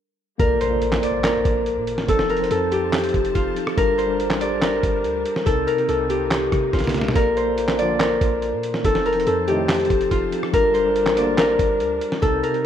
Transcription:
0.38 A#1 F3 A#3 D4 F4 A4 A#4 D5, kick, closed hi-hat, impact
0.61 C5, closed hi-hat
0.69 A#3 F4 A4 D5
0.82 closed hi-hat
0.92 snare, clap
1.01 A#3 F4 A#4 D5, closed hi-hat
1.24 A#4, snare, clap, closed hi-hat
1.45 A#1, kick, closed hi-hat
1.66 closed hi-hat
1.77 A#2
1.87 closed hi-hat
1.98 snare
2.07 F1 F3 C4 D#4 A4 A5, kick, closed hi-hat
2.19 snare
2.30 A#4, closed hi-hat
2.37 F3 C4, closed hi-hat
2.41 D#4 C5, closed hi-hat
2.51 F2 A4, closed hi-hat
2.71 G4, closed hi-hat
2.93 snare, clap, closed hi-hat
2.98 closed hi-hat
3.04 closed hi-hat
3.09 closed hi-hat
3.14 F1, kick, closed hi-hat
3.25 closed hi-hat
3.35 F1 F4, kick, closed hi-hat
3.55 F3 C4 D#4 A4, closed hi-hat
3.67 cross-stick
3.76 G1 G3 D4 A4 A#4, kick, closed hi-hat
3.98 C5, closed hi-hat
4.07 G3 D4 A4 A#4
4.20 closed hi-hat
4.30 A1, snare, clap
4.39 G3 D4 G4 A#4 D5, closed hi-hat
4.62 A#4, snare, clap, closed hi-hat
4.83 G1, kick, closed hi-hat
5.04 D2, closed hi-hat
5.26 closed hi-hat
5.36 snare
5.45 C2 C3 A#3 C4 D#4 A4 A#4, kick, closed hi-hat
5.67 A#4, closed hi-hat
5.76 C3 C4 D#4 A#4, closed hi-hat
5.88 C2 A4, closed hi-hat
6.09 G4, closed hi-hat
6.31 snare, clap, closed hi-hat
6.52 C3, kick, cross-stick, closed hi-hat
6.73 C2 F4, kick, snare, closed hi-hat
6.79 snare, closed hi-hat
6.84 snare, closed hi-hat
6.89 C3, closed hi-hat
6.94 C4 D#4 A#4, snare, closed hi-hat
7.01 snare
7.08 snare
7.14 A#1 F3 A#3 D4 F4 A4 A#4 D5, kick, closed hi-hat
7.37 C5, closed hi-hat
7.46 A#3 F4 A4 D5
7.58 closed hi-hat
7.68 snare, clap
7.77 A#2 D3 F3 A#3 F4 A#4 D5, closed hi-hat
8.00 A#4, snare, clap, closed hi-hat
8.21 A#1, kick, closed hi-hat
8.42 closed hi-hat
8.53 A#2
8.63 closed hi-hat
8.74 snare
8.83 F1 F3 C4 D#4 A4 A5, kick, closed hi-hat
8.95 snare
9.06 A#4, closed hi-hat
9.13 F3 C4, closed hi-hat
9.17 D#4 C5, closed hi-hat
9.27 F2 A4, closed hi-hat
9.47 A2 C3 D#3 G4, closed hi-hat
9.69 snare, clap, closed hi-hat
9.74 closed hi-hat
9.80 closed hi-hat
9.85 closed hi-hat
9.90 F1, kick, closed hi-hat
10.01 closed hi-hat
10.11 F1 F4, kick, closed hi-hat
10.31 F3 C4 D#4 A4, closed hi-hat
10.43 cross-stick
10.52 G1 G3 D4 A4 A#4, kick, closed hi-hat
10.74 C5, closed hi-hat
10.83 G3 D4 A4 A#4
10.96 closed hi-hat
11.06 A1, snare, clap
11.15 D2 D3 G3 A#3 D4 G4 A#4 D5, closed hi-hat
11.38 A#4, snare, clap, closed hi-hat
11.59 G1, kick, closed hi-hat
11.80 D2, closed hi-hat
12.01 closed hi-hat
12.12 snare
12.21 C2 C3 G3 A#3 C4 D#4 A4 A#4, kick, closed hi-hat
12.43 A#4, closed hi-hat
12.52 C3 C4 D#4 A#4, closed hi-hat

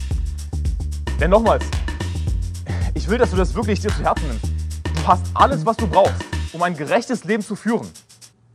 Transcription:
0.11 D2, kick, shaker
0.26 shaker
0.38 shaker
0.53 D2, shaker
0.65 kick, shaker
0.80 D2, shaker
0.92 shaker
1.07 C2, cross-stick, shaker
1.19 kick, shaker
1.34 shaker
1.46 D2, cross-stick, shaker
1.61 cross-stick, shaker
1.73 D2, kick, clap, shaker
1.88 cross-stick, shaker
2.00 F2, cross-stick, open hi-hat, shaker
2.15 D#2, shaker
2.27 F2, kick, shaker
2.42 shaker
2.54 shaker
2.69 F2, shaker
2.81 kick, shaker
2.96 C2, shaker
3.08 shaker
3.23 D#2, cross-stick, shaker
3.35 kick, shaker
3.50 shaker
3.62 F2, shaker
3.77 shaker
3.89 kick, clap, shaker
4.04 shaker
4.16 A#1, cross-stick, open hi-hat, shaker
4.31 shaker
4.43 D#2, shaker
4.58 shaker
4.71 shaker
4.85 D#2, cross-stick, shaker
4.97 clap, shaker
5.12 F2, shaker
5.24 shaker
5.39 D#2, cross-stick, shaker
5.52 D#3, shaker
5.67 shaker
5.79 D#2, cross-stick, shaker
5.93 cross-stick, shaker
6.06 F2, clap, shaker
6.20 cross-stick, shaker
6.33 D#2, cross-stick, open hi-hat, shaker
6.47 shaker
6.60 shaker
6.75 shaker
6.87 shaker
7.02 shaker
7.14 shaker
7.29 shaker
7.41 shaker
7.56 shaker
7.68 shaker
7.83 shaker
7.95 shaker
8.10 shaker
8.22 shaker

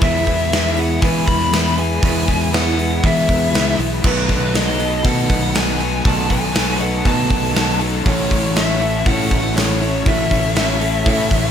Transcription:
Already playing: E4 G#4 B4 B5
0.01 E2 B2 E3 G#3 B3 E5, kick, open hi-hat
0.05 E4
0.26 E3 G#3 B3 E4, kick, open hi-hat
0.51 E3 G#3 B3 E4, snare, open hi-hat
0.75 G#3 B3 E4 G#4 F#5, open hi-hat
0.80 E3
1.01 E2 B2 E3 G#3 B3 E4 G#5, kick, open hi-hat
1.26 E2 B3 B5, kick, open hi-hat
1.52 E3 G#3 B3 E4, snare, open hi-hat
1.77 E3 G#3 B3 E4 G#5, open hi-hat
2.01 E2 B2 E3 G#3 B3 E4, kick, open hi-hat
2.26 E3 G#3 B3 E4, kick, open hi-hat
2.51 E3 G#3 B3 E4 F#5, snare, open hi-hat
2.77 E3 G#3 B3 E4 G#4, open hi-hat
3.01 E2 B2 E3 G#3 B3 E4, kick, open hi-hat
3.06 E5
3.29 E2 B3, kick, open hi-hat
3.52 C#2 E3 G#3 B3 E4, snare, open hi-hat
3.77 B1 G#3 B3 E4, open hi-hat
3.81 E3
4.02 B1 B2 D#3 F#3 A3 B3 D#4 A4 D#5 F#5, kick, crash
4.06 F#4 B4
4.27 F#3 B3 D#4 F#4 A4, kick, open hi-hat
4.31 A3
4.52 D#3 F#3 A3 B3 D#4 F#4 D#5, snare, open hi-hat
4.56 A4
4.78 A3 B3 D#4 F#4 A4, open hi-hat
4.82 F#3
5.03 B2 D#3 F#3 A3 B3 D#4 F#4 A4 F#5, kick, open hi-hat
5.30 B1 F#3, kick, open hi-hat
5.54 D#3 F#3 A3 B3 D#4 F#4 A4 G#5, snare, open hi-hat
5.79 F#3 B3 D#4 F#4 A4, open hi-hat
5.83 A3
6.03 B1 B2 D#3 F#3 A3 B3 D#4 A4 A5, kick, open hi-hat
6.08 F#4 C#6
6.28 F#3 B3 D#4 F#4 A4 G#5, kick, open hi-hat
6.33 A3
6.53 D#3 F#3 A3 B3 D#4 A4, snare, open hi-hat
6.57 F#4
6.78 F#3 B3 D#4 F#4 A4 F#5, open hi-hat
6.83 A3
7.03 B2 D#3 F#3 A3 B3 D#4 F#4 A4 A5, kick, open hi-hat
7.30 B1 F#3, kick, open hi-hat
7.54 D#3 F#3 A3 B3 D#4 A4, snare, open hi-hat
7.58 F#4
7.79 F#3 A3 B3 D#4 F#4 A4, open hi-hat
8.04 A1 A2 E3 F#3 A3 C#4 E4 A4 C#5 E5, kick, open hi-hat
8.08 F#4
8.29 A3 C#4 E4 F#4 A4, kick, open hi-hat
8.55 E3 A3 C#4 E4 F#4 A4 E5, snare, open hi-hat
8.80 A3 C#4 E4 F#4 A4, open hi-hat
9.05 A2 E3 A3 C#4 E4 A4 F#5, kick, open hi-hat
9.10 F#4
9.31 A1 F#3, kick, open hi-hat
9.54 E3 A3 C#4 E4 F#4 A4 C#5, snare, open hi-hat
9.80 F#3 A3 C#4 E4 F#4 A4, open hi-hat
10.05 A1 A2 E3 F#3 A3 C#4 E4 F#4 A4 E5 G#5, kick, open hi-hat
10.30 A3 C#4 E4 F#4 A4, kick, open hi-hat
10.55 E3 A3 C#4 E4 A4, snare, open hi-hat
10.59 F#4
10.80 A3 C#4 E4 F#4 A4, open hi-hat
11.05 A2 E3 A3 C#4 E4 F#4 A4, kick, open hi-hat
11.31 A1 F#3, kick, open hi-hat

